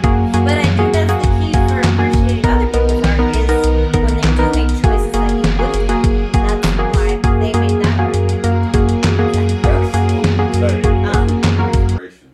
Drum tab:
HH |x-xxx-xxx-xxx-xx|x-xxx-xxx-xxx-xx|x-xxx-xxx-xxx-ox|x-xxx-xxx-xxx-xx|
CP |------------x---|------------x---|------------x---|------------x---|
SD |----o-------o---|----o-------o---|----o-------o---|----o-------o---|
BD |o-------o-o---o-|o---------o-----|o-------o-o---o-|o---------o-----|

HH |x-xxx-xxx-xxx-xx|
CP |------------x---|
SD |----o-------o---|
BD |o-------o-o---o-|